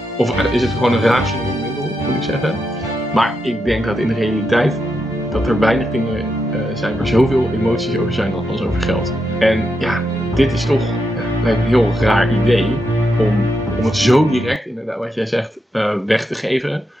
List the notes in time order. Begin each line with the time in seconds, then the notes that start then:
Already playing: F3 A#3 D4 F4 D5 F5
0.32 G1 G2 D3 G3 A#3 D4 G4 A#4 G5, taiko
0.61 G1 G2 D4 G4
0.89 G1 G2 D4
1.16 G1 G2 D4 A#4, taiko
1.43 G1 G2 D4 G4
1.99 D2 F3 A3 D4 F4 A4 D5
2.27 D2 D4 F4
2.54 D2 D4
2.82 D2 D4 A4 F5
3.10 D2 D4 F4
3.65 D2 F3 A3 D4 F4 D5, taiko
3.95 A3 F4
4.22 A3 F4
4.49 D2 A3 F4
4.78 A3 F4
4.93 taiko
5.07 A3 F4
5.33 D2 A3 F4, taiko
5.62 A3 F4
5.89 A3 F4
6.17 D2 A3 F4
6.45 A3 F4
6.72 A3 F4
6.99 F1 F2 F3 G#3 F4 C5, taiko
7.28 G#3 F4
7.56 G#3 F4
7.83 F1 F2 G#3 F4
8.11 G#3 F4
8.39 G#3 F4
8.66 F1 F2 G#3 F4, taiko
8.95 G#3 F4
9.23 G#3 F4
9.50 F1 F2 G#3 F4
9.79 G#3 F4
10.06 G#3 F4
10.33 A#1 A#2 F3 A#3 D4 F4 D5, taiko
10.62 A#3 D4
10.89 A#3 D4
11.17 A#1 A#2 A#3 D4
11.44 A#3 D4
11.72 A#3 D4
12.00 A#1 A#2 A#3 D4, taiko
12.28 A#3 D4
12.56 A#3 D4
12.83 A#1 A#2 A#3 D4
13.10 A#3 D4
13.38 A#3 D4
13.66 G1 G2 G3 A#3 D4, taiko
13.95 A#3 D4
14.23 A#3 D4
14.50 G1 G2 A#3 D4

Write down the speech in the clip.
Of is het gewoon een rationeel middel, moet ik zeggen. Maar ik denk dat in de realiteit. dat er weinig dingen eh, zijn waar zoveel emoties over zijn als over geld. En ja, dit is toch. Ja, lijkt me een heel raar idee. om, om het zo direct, inderdaad, wat jij zegt, eh, weg te geven.